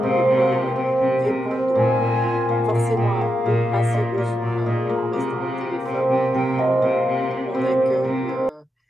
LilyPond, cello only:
\new Staff \with { instrumentName = "Cello" } { \clef bass \time 7/8 \key bes \mixolydian \tempo 4 = 124 c8 c4 c16 r16 c16 r16 c8 r8 | bes,8 bes,4 bes,16 r16 bes,16 r16 bes,8 r8 | bes,8 bes,4 bes,16 r16 bes,16 r16 bes,8 r8 | c8 c4 c16 r16 c16 r16 c8 r8 |
c8 c4 c16 r16 c16 r16 c8 r8 | }